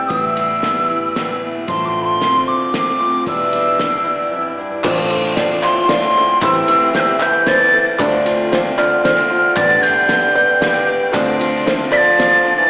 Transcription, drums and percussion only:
0.10 kick, ride
0.37 ride
0.63 snare, ride
1.16 snare, ride
1.68 kick, ride
2.22 snare, ride
2.74 snare, ride
3.27 kick, ride
3.53 ride
3.79 snare, ride
4.83 kick, clap, crash, shaker
5.10 ride
5.24 shaker
5.37 snare, ride
5.63 clap, shaker
5.89 snare, ride, shaker
6.03 clap, shaker
6.17 shaker
6.41 kick, clap, ride, shaker
6.68 ride
6.95 snare, ride
7.20 clap, shaker
7.47 snare, ride, shaker
7.60 clap, shaker
7.75 shaker
7.99 kick, clap, ride, shaker
8.26 ride
8.39 shaker
8.53 snare, ride
8.77 clap, shaker
9.04 snare, ride, shaker
9.17 clap, shaker
9.30 shaker
9.55 kick, clap, ride, shaker
9.69 clap, shaker
9.83 ride
9.95 shaker
10.08 snare, ride, shaker
10.21 clap, shaker
10.34 shaker
10.48 shaker
10.62 snare, ride
10.74 clap, shaker
11.13 kick, clap, ride, shaker
11.41 ride
11.53 shaker
11.67 snare, ride
11.92 clap, shaker
12.20 snare, ride, shaker
12.32 clap, shaker
12.45 shaker

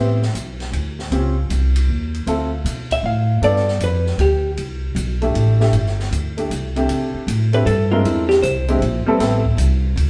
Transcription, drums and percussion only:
0.22 snare
0.35 hi-hat pedal, ride
0.60 snare, ride
0.73 ride
0.99 snare
1.12 ride
1.50 hi-hat pedal, ride
1.76 ride
2.15 ride
2.27 ride
2.66 hi-hat pedal, ride
2.91 kick, ride
3.43 ride
3.56 snare
3.68 snare
3.80 hi-hat pedal, ride
4.06 snare
4.19 ride
4.57 ride
4.96 hi-hat pedal, ride
5.22 ride
5.35 ride
5.60 snare
5.73 ride
5.86 snare
6.00 snare
6.12 hi-hat pedal, ride
6.38 ride
6.51 hi-hat pedal, ride
6.76 ride
6.89 ride
7.28 hi-hat pedal, ride
7.53 ride
7.67 ride
8.05 ride
8.30 snare
8.43 hi-hat pedal, ride
8.68 ride
8.82 ride
9.20 snare, ride
9.45 kick
9.58 hi-hat pedal, ride
9.97 ride

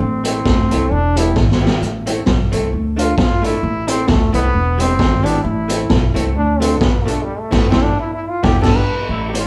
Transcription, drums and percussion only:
0.25 closed hi-hat
0.45 kick, snare
0.71 closed hi-hat
1.17 closed hi-hat
1.36 kick, snare
1.51 snare
1.67 snare
1.82 hi-hat pedal
2.07 closed hi-hat
2.26 kick, snare
2.52 closed hi-hat
2.99 closed hi-hat
3.18 kick, snare
3.44 closed hi-hat
3.88 closed hi-hat
4.08 kick, snare
4.34 closed hi-hat
4.80 closed hi-hat
4.99 kick, snare
5.26 closed hi-hat
5.69 closed hi-hat
5.90 kick, snare
6.16 closed hi-hat
6.62 closed hi-hat
6.81 kick, snare
7.08 closed hi-hat
7.52 kick, snare, crash
7.72 kick, snare
8.44 kick, snare
8.64 kick, snare, crash
9.35 closed hi-hat

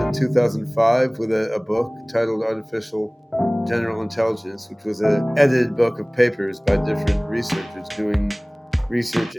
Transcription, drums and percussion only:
6.68 kick, closed hi-hat
7.07 kick, closed hi-hat
7.50 snare, closed hi-hat
7.90 closed hi-hat
8.14 kick
8.30 closed hi-hat
8.73 kick, closed hi-hat
9.13 snare, closed hi-hat

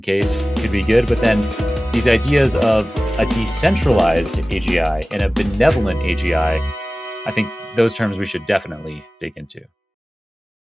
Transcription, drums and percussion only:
0.22 kick, closed hi-hat, ride
0.31 snare
0.39 closed hi-hat, ride, shaker
0.56 snare, closed hi-hat, ride
0.66 shaker
0.74 closed hi-hat, ride, shaker
0.83 cross-stick
0.91 closed hi-hat, ride
1.08 kick, closed hi-hat, ride, shaker
1.17 cross-stick
1.24 snare, closed hi-hat, ride
1.34 snare
1.42 snare, closed hi-hat, ride, shaker
1.51 cross-stick, snare
1.59 kick, closed hi-hat, ride
1.68 cross-stick
1.76 kick, closed hi-hat, ride, shaker
1.93 snare, closed hi-hat, ride
2.03 shaker
2.10 snare, closed hi-hat, ride, shaker
2.28 closed hi-hat, ride
2.37 cross-stick, snare
2.45 kick, closed hi-hat, ride, shaker
2.62 snare, closed hi-hat, ride
2.71 kick
2.79 closed hi-hat, ride, shaker
2.96 kick, closed hi-hat, ride
3.06 snare
3.14 closed hi-hat, ride, shaker
3.22 high conga
3.30 snare, closed hi-hat, ride
3.40 shaker
3.48 closed hi-hat, ride, high bongo, shaker
3.57 cross-stick
3.65 closed hi-hat, ride
3.74 high conga
3.82 kick, closed hi-hat, ride, shaker
3.91 cross-stick
3.99 snare, closed hi-hat, ride, high bongo
4.09 snare
4.16 snare, closed hi-hat, ride, high conga, shaker
4.26 cross-stick, snare, high bongo
4.34 kick, closed hi-hat
4.43 cross-stick
4.51 kick, snare, closed hi-hat, shaker
4.68 snare, closed hi-hat
4.77 shaker
4.85 closed hi-hat, shaker
5.02 closed hi-hat
5.11 cross-stick
5.19 kick, closed hi-hat, shaker
5.36 snare, closed hi-hat
5.45 kick
5.54 closed hi-hat, shaker
5.71 kick, clap, floor tom

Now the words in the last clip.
case, could be good. But then these ideas of a decentralized AGI and a benevolent AGI I think those terms we should definitely dig into.